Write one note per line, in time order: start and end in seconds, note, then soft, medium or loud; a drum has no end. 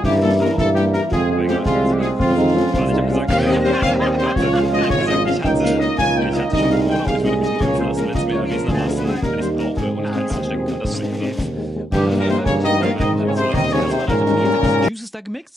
0.04 0.49 G2 medium
0.04 1.13 E3 medium
0.04 1.12 A#3 medium
0.04 0.55 E4 medium
0.04 0.13 G4 loud
0.04 concert bass drum medium
0.04 snare medium
0.22 0.29 G3 medium
0.22 0.29 A#3 medium
0.22 0.29 E4 medium
0.22 0.30 A4 medium
0.41 0.47 G3 medium
0.41 0.47 A#3 medium
0.41 0.48 E4 medium
0.41 0.49 A#4 medium
0.58 0.98 G2 medium
0.58 1.08 E4 medium
0.58 0.67 A4 loud
0.58 concert bass drum medium
0.58 snare medium
0.75 0.83 G3 medium
0.75 0.83 A#3 medium
0.75 0.83 E4 medium
0.75 0.83 G4 loud
0.75 snare medium
0.93 1.01 G3 medium
0.93 1.01 A#3 medium
0.93 1.01 E4 medium
0.93 1.01 A#4 medium
0.93 snare soft
1.11 1.57 F2 medium
1.11 3.12 G#3 medium
1.11 3.12 C4 medium
1.11 1.62 F4 medium
1.11 1.29 G#4 medium
1.11 concert bass drum medium
1.11 snare medium
1.30 1.37 G#3 medium
1.30 1.37 C4 medium
1.30 1.37 F4 medium
1.30 1.38 G#4 medium
1.48 1.54 G#3 medium
1.48 1.55 C4 medium
1.48 1.55 F4 medium
1.48 1.56 G4 loud
1.48 snare medium
1.65 2.11 C2 medium
1.65 1.91 F4 medium
1.65 1.98 G#4 medium
1.65 concert bass drum medium
1.65 snare medium
1.85 1.91 G#3 medium
1.85 1.91 C4 medium
1.85 1.91 F4 medium
1.92 2.02 G4 medium
2.00 2.08 G#3 medium
2.00 2.08 C4 medium
2.00 2.08 F4 medium
2.00 2.09 G#4 medium
2.00 snare medium
2.19 2.65 F2 medium
2.19 2.36 C4 medium
2.19 3.24 F4 loud
2.19 concert bass drum medium
2.19 snare medium
2.37 2.44 G#3 medium
2.37 2.44 C4 medium
2.37 2.56 D#4 medium
2.37 2.44 F4 medium
2.55 2.62 G#3 medium
2.55 2.62 C4 medium
2.55 2.74 C#4 medium
2.55 2.62 F4 medium
2.74 3.19 C2 medium
2.74 2.82 C4 medium
2.74 concert bass drum medium
2.74 snare medium
2.91 2.98 G#3 medium
2.91 2.98 C4 medium
2.91 2.99 D#4 medium
2.91 2.98 F4 medium
3.10 3.16 G#3 medium
3.10 3.16 C4 medium
3.10 3.27 C#4 medium
3.10 3.17 F4 medium
3.28 3.73 D#2 medium
3.28 4.37 G3 medium
3.28 4.33 C4 medium
3.28 3.36 F5 loud
3.28 concert bass drum medium
3.28 snare medium
3.28 crash soft
3.45 3.53 G3 medium
3.45 3.52 C4 medium
3.45 3.53 G4 medium
3.45 3.54 D#5 medium
3.64 3.70 G3 medium
3.64 3.70 C4 medium
3.64 3.70 G4 medium
3.64 3.81 C5 loud
3.64 snare medium
3.82 4.27 D#2 medium
3.82 3.90 F5 loud
3.82 concert bass drum medium
3.82 snare medium
3.99 4.07 G3 medium
3.99 4.07 C4 medium
3.99 4.07 G4 medium
3.99 4.08 D#5 medium
4.18 4.25 G3 medium
4.18 4.24 C4 medium
4.18 4.25 G4 medium
4.18 4.35 C5 medium
4.18 snare medium
4.35 4.82 C#2 medium
4.35 5.45 F3 medium
4.35 5.45 G#3 medium
4.35 5.41 F4 medium
4.35 4.54 C#5 loud
4.35 concert bass drum medium
4.35 snare medium
4.54 4.61 G#3 medium
4.54 4.61 C#4 medium
4.54 4.61 F4 medium
4.54 4.62 F5 medium
4.72 4.79 G#3 medium
4.72 4.79 C#4 medium
4.72 4.79 F4 medium
4.72 4.89 D#5 loud
4.90 5.35 G#1 medium
4.90 5.07 C#5 loud
4.90 concert bass drum medium
4.90 snare medium
5.07 5.15 G#3 medium
5.07 5.15 C#4 medium
5.07 5.16 F4 medium
5.07 5.24 D#5 loud
5.07 snare medium
5.25 5.33 G#3 medium
5.25 5.33 C#4 medium
5.25 5.33 F4 medium
5.25 5.34 F5 loud
5.25 snare medium
5.43 5.89 C#2 medium
5.43 7.56 D#3 medium
5.43 6.49 A#3 medium
5.43 5.94 D#4 medium
5.43 5.51 G5 loud
5.43 concert bass drum medium
5.43 snare medium
5.61 5.69 A#3 medium
5.61 5.69 D#4 medium
5.61 5.79 F5 medium
5.79 5.87 A#3 medium
5.79 5.87 D#4 medium
5.79 5.97 D#5 medium
5.79 snare medium
5.97 6.43 C#2 medium
5.97 6.49 F4 medium
5.97 6.15 G#5 loud
5.97 concert bass drum medium
5.97 snare medium
6.15 6.22 A#3 medium
6.15 6.22 D#4 medium
6.15 6.35 G5 medium
6.33 6.40 A#3 medium
6.33 6.40 D#4 medium
6.33 6.51 D#5 medium
6.33 snare medium
6.51 6.97 C2 medium
6.51 7.61 G#3 medium
6.51 7.02 D#4 medium
6.51 6.69 D#5 medium
6.51 concert bass drum medium
6.51 snare medium
6.70 6.77 G#3 medium
6.70 6.77 C4 medium
6.70 6.77 D#4 medium
6.70 6.79 F5 medium
6.87 6.94 G#3 medium
6.87 6.94 C4 medium
6.87 6.94 D#4 medium
6.87 7.06 G5 medium
7.06 7.46 C2 medium
7.06 8.11 G#4 medium
7.06 7.15 F5 loud
7.06 concert bass drum medium
7.06 snare medium
7.23 7.30 G#3 medium
7.23 7.30 C4 medium
7.23 7.30 D#4 medium
7.23 7.33 D#5 medium
7.23 snare soft
7.41 7.48 G#3 medium
7.41 7.49 C4 medium
7.41 7.48 D#4 medium
7.41 7.59 D#5 medium
7.41 snare medium
7.60 8.05 C#2 medium
7.60 9.23 F3 medium
7.60 8.65 A#3 medium
7.60 7.79 C#5 medium
7.60 concert bass drum medium
7.60 snare medium
7.60 crash soft
7.78 7.85 G#3 medium
7.78 7.85 A#3 medium
7.78 7.85 F4 medium
7.78 7.87 C5 medium
7.97 8.04 G#3 medium
7.97 8.04 A#3 medium
7.97 8.04 F4 medium
7.97 8.05 A#4 medium
7.97 snare medium
8.14 8.59 C#2 medium
8.14 8.91 F4 medium
8.14 8.22 D#5 medium
8.14 concert bass drum medium
8.14 snare medium
8.32 8.40 G#3 medium
8.32 8.40 A#3 soft
8.32 8.40 F4 medium
8.32 8.40 C#5 medium
8.50 8.57 G#3 medium
8.50 8.57 A#3 soft
8.50 8.57 F4 soft
8.50 8.67 A#4 medium
8.50 snare medium
8.68 9.13 D2 medium
8.68 9.23 B3 medium
8.68 8.87 G#4 medium
8.68 concert bass drum medium
8.68 snare medium
8.87 8.93 G#3 medium
8.87 8.93 B3 medium
8.87 8.94 F4 medium
8.87 8.91 A#4 medium
8.97 9.01 B4 medium
9.04 9.11 G#3 medium
9.04 9.11 B3 medium
9.04 9.11 F4 medium
9.04 9.21 G#4 medium
9.22 9.68 D#2 medium
9.22 9.77 G3 soft
9.22 9.77 A#3 medium
9.22 9.79 D#4 medium
9.22 9.39 A#4 medium
9.22 concert bass drum medium
9.22 snare medium
9.40 9.47 G3 soft
9.40 9.47 A#3 soft
9.40 9.47 D#4 soft
9.40 9.48 C5 medium
9.40 snare soft
9.58 9.66 G3 soft
9.58 9.66 A#3 soft
9.58 9.66 D#4 soft
9.58 9.66 A#4 medium
9.58 snare medium
9.76 10.22 G#2 medium
9.76 11.71 G#3 medium
9.76 11.66 C4 medium
9.76 11.75 C4 medium
9.76 11.34 G#4 medium
9.76 concert bass drum medium
9.76 snare medium
9.95 10.02 G#3 medium
9.95 10.02 C4 soft
9.95 10.02 D#4 medium
10.13 10.20 G#3 soft
10.13 10.20 C4 soft
10.13 10.20 D#4 soft
10.13 snare soft
10.31 10.76 D#2 medium
10.31 concert bass drum medium
10.31 snare medium
10.50 10.56 G#3 soft
10.50 10.56 C4 soft
10.50 10.56 D#4 soft
10.67 10.74 G#3 soft
10.67 10.74 C4 soft
10.67 10.74 D#4 soft
10.67 snare medium
10.84 11.30 G#2 medium
10.84 concert bass drum medium
10.84 snare medium
11.03 11.10 G#3 soft
11.03 11.10 C4 medium
11.03 11.10 D#4 soft
11.21 11.28 G#3 soft
11.21 11.28 C4 soft
11.21 11.28 D#4 soft
11.38 11.83 D#2 medium
11.38 concert bass drum medium
11.38 snare medium
11.57 11.64 G#3 soft
11.57 11.64 C4 soft
11.57 11.63 D#4 soft
11.75 11.81 G#3 soft
11.75 11.81 C4 soft
11.75 11.81 D#4 soft
11.92 12.04 G2 medium
11.92 12.37 G2 medium
11.92 14.05 D#3 medium
11.92 12.97 A#3 medium
11.92 12.04 G4 medium
11.92 concert bass drum medium
11.92 snare medium
11.92 crash medium
12.10 12.17 A#3 medium
12.10 12.17 D#4 medium
12.10 snare medium
12.18 12.26 A#2 medium
12.18 12.28 A#4 medium
12.27 12.35 C3 medium
12.27 12.36 A#3 medium
12.27 12.36 D#4 medium
12.27 12.37 C5 loud
12.27 snare medium
12.44 12.91 G2 medium
12.44 12.62 C#3 medium
12.44 12.54 C#5 loud
12.44 concert bass drum medium
12.44 snare medium
12.63 12.79 D#3 medium
12.63 12.72 A#3 medium
12.63 12.72 D#4 medium
12.63 12.81 D#5 loud
12.63 snare medium
12.80 12.89 F3 medium
12.80 12.89 A#3 medium
12.80 12.89 D#4 medium
12.80 12.90 F5 loud
12.80 snare medium
12.99 13.45 G#2 medium
12.99 13.11 D#3 medium
12.99 14.08 C4 medium
12.99 13.11 D#5 medium
12.99 concert bass drum medium
12.99 snare medium
13.19 13.25 G#3 medium
13.19 13.25 C4 medium
13.19 13.26 D#4 medium
13.26 13.34 C#3 medium
13.26 13.31 C#5 medium
13.35 13.52 C3 medium
13.35 13.43 G#3 medium
13.35 13.43 C4 medium
13.35 13.42 D#4 medium
13.35 13.53 C5 loud
13.35 snare medium
13.53 13.95 D#2 medium
13.53 13.62 D#3 medium
13.53 13.72 D#5 loud
13.53 concert bass drum medium
13.53 snare medium
13.72 13.80 C#3 medium
13.72 13.79 G#3 medium
13.72 13.79 C4 medium
13.72 13.79 D#4 medium
13.72 13.90 C#5 loud
13.90 14.07 C3 medium
13.90 13.97 G#3 medium
13.90 13.97 C4 medium
13.90 13.97 D#4 medium
13.90 14.08 C5 loud
14.08 14.53 G#2 medium
14.08 14.88 A#2 medium
14.08 14.88 D#3 medium
14.08 14.88 C#4 medium
14.08 14.88 A#4 loud
14.08 concert bass drum medium
14.08 snare medium
14.26 14.33 G3 medium
14.26 14.33 C#4 medium
14.26 14.33 D#4 medium
14.26 snare medium
14.44 14.51 G3 medium
14.44 14.51 C#4 medium
14.44 14.51 D#4 medium
14.44 snare medium
14.62 14.88 G#2 medium
14.62 concert bass drum medium
14.62 snare medium
14.81 14.87 G3 medium
14.81 14.87 C#4 medium
14.81 14.87 D#4 medium
14.81 snare soft